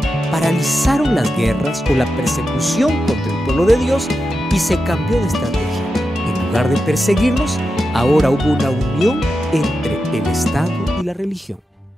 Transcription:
<<
  \new Staff \with { instrumentName = "Clean electric guitar" } { \time 9/8 \key e \mixolydian \tempo 4. = 98 cis''4 a'8 cis''4 fis''8 cis''4 e''8 | b'4 cis''8 d''4 gis'8 b'4 cis''8 | b'4 gis'8 b'4 e''8 b'4 d''8 | a'4 b'8 cis''4 fis'8 cis''4 d''8 |
cis''4 a'8 cis''4 fis''8 cis''4 e''8 | b'4 cis''8 d''4 fis'8 cis''4 d''8 | }
  \new Staff \with { instrumentName = "Overdriven electric guitar" } { \time 9/8 \key e \mixolydian <d a d' fis'>1~ <d a d' fis'>8 | <e b d' gis'>1~ <e b d' gis'>8 | <e b d' gis'>1~ <e b d' gis'>8 | <fis a cis' fis'>1~ <fis a cis' fis'>8 |
<fis a cis' fis'>1~ <fis a cis' fis'>8 | <e b d' gis'>1~ <e b d' gis'>8 | }
  \new Staff \with { instrumentName = "Clean electric guitar" } { \time 9/8 \key e \mixolydian << { fis'4 e'16 fis'4.~ fis'16 fis'8 e'8 fis'8 | gis'4 d'4 gis4 b16 d'16 gis'8 gis'8 | gis'4 d'4 gis4 d'8 gis'8 gis'8 | e'4 b4 a4 b8 e'8 e'8 |
e'4 b4 a4 b8 e'8 e'8 | <e a d' e'>4 d'4 a4 d'8 fis'8 e'8 | } \\ { d8 a4 a4 a4. d8 | e,8 e4 e4 e4. e,8 | e,8 e4 e4 e4. e,8 | fis,8 fis4 fis4 fis4. fis,8 |
fis,8 fis4 fis4 fis4. fis,8 | e,8 e4 e4 e4. e,8 | } >> }
  \new Staff \with { instrumentName = "Picked electric bass" } { \clef bass \time 9/8 \key e \mixolydian r16 d8 r16 cis8. d16 d16 r16 d8. fis8. d16 r16 | e,16 e,8 r16 d,8. e16 e16 r16 e,8. gis,8. e,8 | r16 e,8 r16 d,8. e16 e16 r16 e,8. gis,8. e,16 r16 | fis,16 fis,8 r16 e,8. fis16 fis16 r16 fis,8. a,8. fis,8 |
r16 fis,8 r16 e,8. fis16 fis16 r16 fis,8. a,8. fis,16 r16 | e,16 e,8 r16 d,8. e16 e16 r16 e,8. a,8. e,8 | }
  \new DrumStaff \with { instrumentName = "Drums" } \drummode { \time 9/8 <bd cymr>8 <cymr sn>8 <cymr sn>8 cymr8 <bd cymr>8 <bd cymr>8 <cymr sn>8 <bd cymr>8 cymr8 | <cymc bd>8 cymr8 <cymr sn>8 cymr8 cymr8 <cymr sn>8 <cymr sn>8 <cymr sn>8 <bd cymr>8 | <bd cymr>8 <cymr sn>8 <cymr sn>8 cymr8 <bd cymr sn>8 <bd cymr>8 tommh8 bd16 toml16 sn16 sn16 | <cymc bd>8 cymr8 <cymr sn>8 cymr8 cymr8 cymr8 <cymr sn>8 <cymr sn>8 <bd cymr>8 |
<bd cymr>8 cymr8 <cymr sn>8 <cymr sn>8 <bd cymr>8 <bd cymr>8 <cymr sn>8 <bd cymr sn>8 <cymr sn>8 | <cymc bd>8 <cymr sn>8 <cymr sn>8 cymr8 cymr8 cymr8 <cymr sn>8 <cymr sn>8 <bd cymr>8 | }
>>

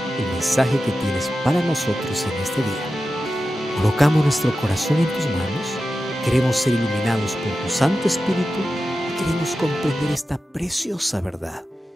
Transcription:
<<
  \new Staff \with { instrumentName = "Tonewheel organ" } { \time 4/4 \key c \lydian \tempo 4 = 95 b'8 a'8 b'8 c''4. a'8 b'8~ | b'8 a'8 fis'8 fis'4. a'8 b'8~ | b'8 a'8 g'8 c''4. a'4 | b'4 a'8 f'4. a'8 b'8 | }
  \new Staff \with { instrumentName = "Distorted electric guitar" } { \time 4/4 \key c \lydian <c g c' e' g' c''>8 <c' e' g' c''>16 <c' e' g' c''>16 <c g c' e' g' c''>8 <c' e' g' c''>16 <c' e' g' c''>8 <c' e' g' c''>8 <c' e' g' c''>16 <c g c' e' g' c''>16 <c' e' g' c''>16 <c' e' g' c''>16 <c' e' g' c''>16 | <d, a, d a fis'>8 <a, d a fis'>16 <d a fis'>16 <d, a, d a fis'>8 <a, d a fis'>16 <d a fis'>8 <d a fis'>8 <d a fis'>16 <d, a, d a fis'>16 <d a fis'>16 <c g c' e' g' c''>16 <c' e' g' c''>16 | <c g c' e' g' c''>8 <c' e' g' c''>16 <c' e' g' c''>16 <c g c' e' g' c''>8 <c' e' g' c''>16 <c' e' g' c''>8 <c' e' g' c''>8 <c' e' g' c''>16 <c g c' e' g' c''>16 <c' e' g' c''>16 <f, c f a c' f'>16 <f a c' f'>16 | <f, c f a c' f'>8 <f a c' f'>16 <f a c' f'>16 <f, c f a c' f'>8 <f a c' f'>16 <f a c' f'>8 <f a c' f'>8 <f a c' f'>16 <f, c f a c' f'>16 <f a c' f'>16 <c g c' e' g' c''>16 <c' e' g' c''>16 | }
>>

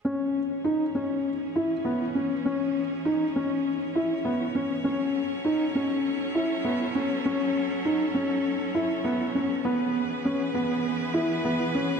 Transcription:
<<
  \new Staff \with { instrumentName = "Felt piano" } { \time 4/4 \key cis \minor \tempo 4 = 100 cis'4 dis'8 cis'4 e'8 b8 cis'8 | cis'4 dis'8 cis'4 e'8 b8 cis'8 | cis'4 dis'8 cis'4 e'8 b8 cis'8 | cis'4 dis'8 cis'4 e'8 b8 cis'8 |
b4 cis'8 b4 e'8 b8 cis'8 | }
  \new Staff \with { instrumentName = "String quartet" } { \time 4/4 \key cis \minor << { cis''1~ | cis''1~ | cis''1~ | cis''1 |
b'1 | } \\ { <e cis' gis'>1~ | <e cis' gis'>1 | <fis cis' a'>1~ | <fis cis' a'>1 |
<e b gis'>1 | } >> }
>>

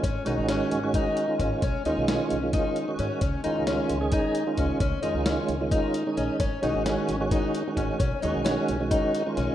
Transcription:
<<
  \new Staff \with { instrumentName = "Twelve-string acoustic guitar" } { \time 7/8 \key des \mixolydian \tempo 4 = 132 des'8 ees'8 des'4 ees'4 des'8 | des'8 ees'8 des'4 ees'4 des'8 | des'8 ees'8 des'4 ees'4 des'8 | des'8 ees'8 des'4 ees'4 des'8 |
des'8 ees'8 des'4 ees'4 des'8 | des'8 ees'8 des'4 ees'4 des'8 | }
  \new Staff \with { instrumentName = "Tonewheel organ" } { \time 7/8 \key des \mixolydian r8 <ees aes des' ges'>4~ <ees aes des' ges'>16 <ees aes des' ges'>4 <ees aes des' f'>8. | r8 <ees aes des' f'>4~ <ees aes des' f'>16 <ees aes des' f'>4 <ees aes des' ges'>8. | r8 <ees aes des' f'>4~ <ees aes des' f'>16 <ees aes des' aes'>4 <ees aes des' f'>8. | r8 <ees aes des' f'>4~ <ees aes des' f'>16 <ees aes des' f'>4 <ees aes des' ees'>8. |
r8 <ees aes des' ges'>4~ <ees aes des' ges'>16 <ees aes des' ges'>4 <ees aes des' ges'>8. | r8 <ees aes des' ges'>4~ <ees aes des' ges'>16 <ees aes des' ges'>4 <ees aes des' f'>8. | }
  \new Staff \with { instrumentName = "Upright bass" } { \clef bass \time 7/8 \key des \mixolydian aes,,16 r16 ces,16 aes,,8 r16 aes,,8 r4 aes,,16 r16 | ces,16 r16 ees,16 ces,8 r16 ces,8 r4 aes,16 r16 | des,16 r16 f,16 des,8 r16 des,8 r4 des,16 r16 | des,16 r16 f,16 des,8 r16 des,8 r4 bes,,16 r16 |
aes,,16 r16 ces,16 aes,,8 r16 aes,,8 r4 aes,,16 r16 | ces,16 r16 ees,16 ces,8 r16 ces,8 r4 ces,16 r16 | }
  \new DrumStaff \with { instrumentName = "Drums" } \drummode { \time 7/8 <hh bd>8 hh8 <hh sn>8 hh8 <hh bd>8 hh8 <hh bd>8 | <hh bd>8 hh8 <hh sn>8 hh8 <hh bd>8 hh8 hh8 | <hh bd>8 hh8 <hh sn>8 hh8 <hh bd>8 hh8 <hh bd>8 | <hh bd>8 hh8 <hh sn>8 hh8 <hh bd>8 hh8 hh8 |
<hh bd>8 <hh sn>8 <hh sn>8 <hh sn>8 <hh bd>8 hh8 <hh bd>8 | <hh bd>8 hh8 <hh sn>8 hh8 <hh bd>8 <hh sn>8 <hh sn>8 | }
>>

